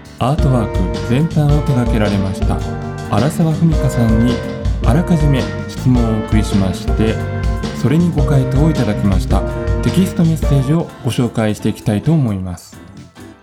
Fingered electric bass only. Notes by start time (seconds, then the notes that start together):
0.39 F1
0.75 G1
1.31 A1
1.49 A#1
1.86 A#1
2.05 A1
2.42 G1
2.51 F1
2.61 G1
3.18 D2
3.54 G2
3.72 C2
4.09 D#2
4.28 F1
4.65 G1
4.84 F1
5.20 G1
5.77 A1
5.95 A#1
6.32 A#1
6.51 A1
6.88 G1
6.97 F1
7.07 G1
7.62 D2
7.99 G2
8.18 C2
8.37 C3
8.56 C2
8.65 D2
8.93 C2
9.12 C3
9.30 F1
9.67 G1
10.24 A1
10.42 A#1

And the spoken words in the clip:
アートワーク全般を手掛けられました荒沢文香さんにあらかじめ質問をお送りしましてそれにご回答をいただきました。テキストメッセージをご紹介していきたいと思います。